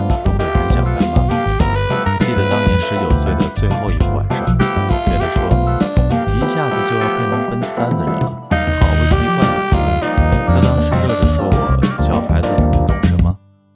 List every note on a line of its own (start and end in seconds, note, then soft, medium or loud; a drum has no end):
0.00 0.15 F3 medium
0.00 0.15 A3 medium
0.00 0.15 B3 medium
0.00 0.15 D4 medium
0.00 0.26 F4 medium
0.09 0.26 B3 medium
0.09 0.25 F4 medium
0.09 0.24 A4 medium
0.09 0.24 E5 medium
0.09 muted clean electric guitar stroke soft
0.09 kick medium
0.09 snare soft
0.09 closed hi-hat medium
0.09 muted conga soft
0.25 0.37 G1 medium
0.25 0.36 G3 medium
0.25 0.39 G4 medium
0.25 muted clean electric guitar stroke medium
0.25 kick medium
0.25 low conga medium
0.39 0.60 B3 medium
0.39 0.60 F4 medium
0.39 0.82 G4 loud
0.39 0.60 A4 medium
0.39 0.60 E5 medium
0.39 closed hi-hat medium
0.39 muted conga soft
0.55 1.05 F3 medium
0.55 1.05 A3 medium
0.55 1.05 B3 medium
0.55 1.05 F4 medium
0.55 kick medium
0.70 0.95 B1 medium
0.70 0.82 B3 medium
0.70 muted clean electric guitar stroke soft
0.70 kick medium
0.70 closed hi-hat medium
0.70 high conga medium
0.84 1.01 B3 medium
0.84 1.30 F4 medium
0.84 1.01 F4 medium
0.84 1.01 A4 medium
0.84 1.01 E5 medium
1.00 muted clean electric guitar stroke soft
1.00 snare loud
1.00 closed hi-hat medium
1.16 1.28 B1 medium
1.16 1.26 B3 medium
1.16 muted clean electric guitar stroke soft
1.16 kick loud
1.29 1.42 A#3 medium
1.29 1.51 B3 medium
1.29 1.47 F4 medium
1.29 1.61 G4 loud
1.29 1.46 A4 medium
1.29 1.46 F5 medium
1.29 closed hi-hat medium
1.29 high conga medium
1.29 low conga medium
1.46 1.57 G#1 medium
1.46 muted clean electric guitar stroke soft
1.46 snare soft
1.60 1.85 G1 loud
1.60 1.75 F3 medium
1.60 1.75 A3 medium
1.60 1.75 B3 medium
1.60 1.72 B3 medium
1.60 1.75 E4 medium
1.60 1.77 A#4 loud
1.60 kick loud
1.60 closed hi-hat medium
1.60 muted conga soft
1.75 2.05 B4 loud
1.89 2.05 F3 medium
1.89 2.02 G3 medium
1.89 2.05 A3 medium
1.89 2.05 B3 medium
1.89 2.11 B3 medium
1.89 2.11 F4 medium
1.89 2.05 G4 medium
1.89 2.11 A4 loud
1.89 2.12 E5 loud
1.89 closed hi-hat medium
1.89 high conga medium
2.06 2.18 G2 medium
2.06 2.19 A#4 loud
2.06 muted clean electric guitar stroke soft
2.20 2.56 F3 medium
2.20 2.56 A3 medium
2.20 2.41 B3 medium
2.20 2.56 B3 medium
2.20 2.56 E4 medium
2.20 2.36 F4 medium
2.20 2.36 A4 medium
2.20 3.66 B4 loud
2.20 2.36 E5 medium
2.20 muted fingered electric bass stroke medium
2.20 muted clean electric guitar stroke soft
2.20 snare loud
2.20 closed hi-hat medium
2.20 muted conga soft
2.20 high conga medium
2.36 2.48 G2 medium
2.36 muted clean electric guitar stroke soft
2.50 2.62 B3 medium
2.50 2.67 B3 medium
2.50 2.67 F4 medium
2.50 2.66 A4 medium
2.50 2.66 E5 medium
2.50 closed hi-hat medium
2.50 muted conga soft
2.66 2.78 F2 medium
2.66 2.76 G3 medium
2.66 muted clean electric guitar stroke soft
2.66 kick medium
2.66 low conga medium
2.81 3.01 B3 medium
2.81 3.02 F4 medium
2.81 3.02 A4 medium
2.81 3.02 E5 medium
2.81 closed hi-hat medium
2.96 3.46 F3 medium
2.96 3.46 A3 medium
2.96 3.06 B3 medium
2.96 3.46 B3 medium
2.96 3.46 E4 medium
3.10 3.35 D2 medium
3.10 3.38 G4 medium
3.10 muted clean electric guitar stroke soft
3.10 kick medium
3.10 closed hi-hat medium
3.10 muted conga soft
3.10 high conga medium
3.26 3.36 G3 medium
3.26 3.39 B3 soft
3.26 3.39 F4 medium
3.26 3.39 A4 soft
3.26 3.40 E5 medium
3.40 3.55 B4 medium
3.40 muted clean electric guitar stroke soft
3.40 muted fingered electric bass stroke soft
3.40 snare medium
3.40 closed hi-hat medium
3.40 muted conga soft
3.56 3.68 G1 medium
3.56 3.97 D5 medium
3.56 closed hi-hat medium
3.70 3.82 G3 medium
3.70 3.87 B3 medium
3.70 3.86 F4 medium
3.70 3.85 A4 medium
3.70 3.85 F5 medium
3.70 closed hi-hat medium
3.70 muted conga soft
3.70 high conga medium
3.70 low conga medium
3.86 3.98 G#1 medium
3.86 muted clean electric guitar stroke soft
3.86 snare soft
4.00 4.25 G1 loud
4.00 4.15 F3 medium
4.00 4.15 A3 medium
4.00 4.16 B3 medium
4.00 4.16 F4 medium
4.00 kick loud
4.00 closed hi-hat loud
4.00 muted conga soft
4.17 muted clean electric guitar stroke soft
4.30 4.45 F3 medium
4.30 4.42 G3 medium
4.30 4.46 A3 medium
4.30 4.51 B3 medium
4.30 4.46 B3 medium
4.30 4.51 F4 medium
4.30 4.46 G4 loud
4.30 4.51 A4 medium
4.30 4.52 E5 medium
4.30 closed hi-hat medium
4.30 muted conga soft
4.30 high conga medium
4.47 4.58 B1 medium
4.47 4.57 F3 medium
4.47 closed hi-hat medium
4.60 4.97 F3 medium
4.60 4.97 A3 medium
4.60 4.81 B3 medium
4.60 4.97 B3 medium
4.60 4.97 E4 medium
4.60 4.76 F4 medium
4.60 4.91 G4 loud
4.60 4.76 A4 medium
4.60 4.75 E5 medium
4.60 snare loud
4.60 closed hi-hat medium
4.60 muted conga soft
4.60 high conga medium
4.76 4.88 G2 medium
4.76 4.87 G3 medium
4.76 muted clean electric guitar stroke soft
4.90 5.07 B3 medium
4.90 5.22 F4 loud
4.90 5.07 F4 medium
4.90 5.06 A4 medium
4.90 5.06 E5 medium
4.90 muted clean electric guitar stroke soft
4.90 kick medium
4.90 closed hi-hat medium
5.06 5.18 G1 medium
5.06 5.17 G3 medium
5.06 kick medium
5.06 low conga medium
5.20 5.42 B3 medium
5.20 5.42 F4 medium
5.20 5.50 G4 loud
5.20 5.42 A4 medium
5.20 5.42 E5 medium
5.20 closed hi-hat medium
5.20 muted conga soft
5.36 5.86 F3 medium
5.36 5.86 A3 medium
5.36 5.86 B3 medium
5.36 5.87 F4 medium
5.36 kick medium
5.50 5.76 B1 loud
5.50 5.63 B3 medium
5.50 5.78 F4 medium
5.50 muted clean electric guitar stroke medium
5.50 kick medium
5.50 closed hi-hat medium
5.50 muted conga soft
5.50 high conga medium
5.67 5.82 B3 medium
5.67 5.82 F4 medium
5.67 5.82 A4 medium
5.67 5.82 E5 medium
5.80 6.13 D4 medium
5.80 muted fingered electric bass stroke soft
5.80 muted clean electric guitar stroke soft
5.80 snare medium
5.80 closed hi-hat medium
5.80 muted conga soft
5.96 6.08 B1 medium
5.96 6.08 B3 medium
5.96 muted clean electric guitar stroke soft
5.96 kick loud
5.96 closed hi-hat medium
6.10 6.23 A#3 medium
6.10 6.31 B3 medium
6.10 6.26 F4 medium
6.10 8.22 G4 loud
6.10 6.26 A4 loud
6.10 6.26 F5 loud
6.10 closed hi-hat medium
6.10 muted conga soft
6.10 high conga medium
6.10 low conga medium
6.26 6.38 G#1 medium
6.26 muted clean electric guitar stroke soft
6.26 snare soft
6.41 6.56 F3 medium
6.41 6.56 A3 medium
6.41 6.56 B3 medium
6.41 6.53 B3 loud
6.41 6.56 E4 medium
6.70 6.86 F3 medium
6.70 6.84 G3 medium
6.70 6.86 A3 medium
6.70 6.92 B3 medium
6.70 6.86 B3 medium
6.70 6.86 E4 medium
6.70 6.92 F4 medium
6.70 6.92 A4 medium
6.70 6.92 E5 medium
6.88 muted clean electric guitar stroke soft
7.00 7.37 F3 medium
7.00 7.37 A3 medium
7.00 7.22 B3 medium
7.00 7.37 B3 medium
7.00 7.17 F4 loud
7.00 7.37 G4 medium
7.00 7.17 A4 medium
7.00 7.16 E5 loud
7.00 muted clean electric guitar stroke soft
7.17 muted clean electric guitar stroke soft
7.32 7.43 B3 medium
7.32 7.48 B3 medium
7.32 7.47 F4 medium
7.32 7.47 A4 medium
7.32 7.47 E5 medium
7.48 7.58 G3 medium
7.48 muted clean electric guitar stroke soft
7.61 7.82 B3 medium
7.61 7.82 F4 loud
7.61 7.83 A4 medium
7.61 7.83 E5 medium
7.61 snare medium
7.77 8.27 F3 medium
7.77 8.27 A3 medium
7.77 8.27 B3 medium
7.77 7.88 B3 medium
7.77 8.27 E4 medium
7.91 muted clean electric guitar stroke soft
7.91 high tom medium
8.07 8.18 G3 medium
8.07 8.23 B3 soft
8.07 8.23 F4 soft
8.07 8.23 A4 medium
8.07 8.22 E5 medium
8.07 high tom medium
8.21 mid tom medium
8.37 muted clean electric guitar stroke soft
8.50 8.63 G3 medium
8.50 8.72 B3 medium
8.50 9.14 D#4 loud
8.50 8.66 F4 medium
8.50 8.66 A4 medium
8.50 8.66 F5 medium
8.50 floor tom loud
8.67 muted clean electric guitar stroke soft
8.67 floor tom medium
8.81 9.20 D#2 loud
8.81 kick loud
8.81 crash loud
8.81 muted conga soft
8.98 muted clean electric guitar stroke soft
9.10 9.23 G3 medium
9.10 9.32 A#3 medium
9.10 9.32 D#4 medium
9.10 9.32 G4 medium
9.10 9.75 G4 loud
9.10 9.33 D5 loud
9.10 kick loud
9.10 closed hi-hat medium
9.10 muted conga soft
9.10 high conga medium
9.28 9.38 F3 medium
9.41 9.57 F3 medium
9.41 9.57 G3 medium
9.41 9.62 A#3 medium
9.41 9.57 A#3 medium
9.41 9.57 D4 loud
9.41 9.57 D#4 medium
9.41 9.57 G4 medium
9.41 9.56 D5 medium
9.41 snare loud
9.41 closed hi-hat medium
9.41 high conga medium
9.58 9.68 G3 medium
9.58 muted clean electric guitar stroke soft
9.71 9.97 D2 medium
9.71 9.87 F3 medium
9.71 9.87 G3 medium
9.71 9.88 A#3 medium
9.71 9.87 A#3 medium
9.71 9.87 D#4 medium
9.71 10.04 F4 loud
9.71 9.87 G4 medium
9.71 9.86 D5 medium
9.71 muted clean electric guitar stroke soft
9.71 kick medium
9.71 snare soft
9.71 closed hi-hat medium
9.71 muted conga soft
9.71 low conga medium
9.87 9.98 G3 medium
9.87 muted clean electric guitar stroke soft
9.87 low conga medium
10.01 10.59 F3 medium
10.01 10.60 G3 medium
10.01 10.23 A#3 medium
10.01 10.59 A#3 medium
10.01 10.23 D#4 medium
10.01 10.60 D#4 medium
10.01 10.50 D#4 loud
10.01 10.23 G4 medium
10.01 10.23 D5 medium
10.01 closed hi-hat medium
10.01 muted conga soft
10.18 10.30 D#2 medium
10.18 kick medium
10.31 10.44 A#3 medium
10.31 muted clean electric guitar stroke soft
10.31 kick medium
10.31 closed hi-hat medium
10.31 high conga medium
10.47 10.62 F2 medium
10.47 10.63 A#3 medium
10.47 10.94 D4 loud
10.47 10.63 D#4 medium
10.47 10.63 G4 medium
10.47 10.63 D5 medium
10.62 10.92 D#2 medium
10.62 muted clean electric guitar stroke soft
10.62 snare loud
10.62 closed hi-hat medium
10.62 high conga medium
10.78 10.88 A#3 medium
10.78 muted clean electric guitar stroke soft
10.91 11.05 F2 medium
10.91 11.04 G3 medium
10.91 11.13 A#3 medium
10.91 11.09 C4 medium
10.91 11.08 D#4 medium
10.91 11.07 G4 loud
10.91 11.07 D#5 medium
10.91 open hi-hat medium
10.91 muted conga soft
10.91 high conga medium
10.91 low conga medium
11.08 11.65 D4 loud
11.08 muted clean electric guitar stroke soft
11.08 snare soft
11.22 11.36 D#2 loud
11.22 11.34 A#3 medium
11.22 kick loud
11.22 closed hi-hat medium
11.22 muted conga soft
11.38 11.67 F3 medium
11.38 11.67 G3 medium
11.38 11.67 A#3 medium
11.38 11.67 D4 loud
11.52 11.65 G3 medium
11.52 11.73 A#3 medium
11.52 11.73 D#4 medium
11.52 11.73 G4 loud
11.52 11.74 D5 loud
11.52 kick loud
11.52 closed hi-hat medium
11.52 muted conga soft
11.52 high conga medium
11.69 11.80 C2 medium
11.69 muted clean electric guitar stroke soft
11.82 12.03 A#3 medium
11.82 11.98 D#4 medium
11.82 11.98 G4 medium
11.82 11.97 D5 medium
11.82 muted clean electric guitar stroke soft
11.82 snare loud
11.82 closed hi-hat medium
11.82 muted conga soft
11.82 high conga medium
11.98 12.10 D2 medium
11.98 12.19 F3 loud
11.98 12.19 G3 medium
11.98 12.20 A#3 medium
11.98 12.20 D4 medium
11.98 muted clean electric guitar stroke soft
12.12 12.29 A#3 medium
12.12 12.25 A#3 medium
12.12 12.29 D#4 medium
12.12 12.29 G4 medium
12.12 12.28 D5 medium
12.12 closed hi-hat medium
12.12 low conga medium
12.29 12.41 D#2 loud
12.29 12.39 G3 medium
12.29 muted clean electric guitar stroke soft
12.29 low conga medium
12.43 12.87 F3 loud
12.43 12.87 G3 loud
12.43 12.64 A#3 medium
12.43 12.87 A#3 medium
12.43 12.87 D4 loud
12.43 12.64 D#4 medium
12.43 12.64 G4 medium
12.43 12.64 D5 medium
12.43 muted fingered electric bass stroke soft
12.43 closed hi-hat medium
12.43 muted conga soft
12.58 12.83 D#2 loud
12.58 12.69 A#3 medium
12.58 kick medium
12.73 muted clean electric guitar stroke soft
12.73 kick medium
12.73 closed hi-hat medium
12.73 muted conga soft
12.73 high conga medium
12.89 12.99 G3 medium
12.89 13.04 A#3 medium
12.89 13.04 D#4 medium
12.89 13.04 G4 medium
12.89 13.04 D5 medium
12.89 kick medium
13.03 13.31 F2 loud
13.03 snare medium
13.03 closed hi-hat medium
13.03 high conga medium
13.19 muted clean electric guitar stroke soft
13.19 kick loud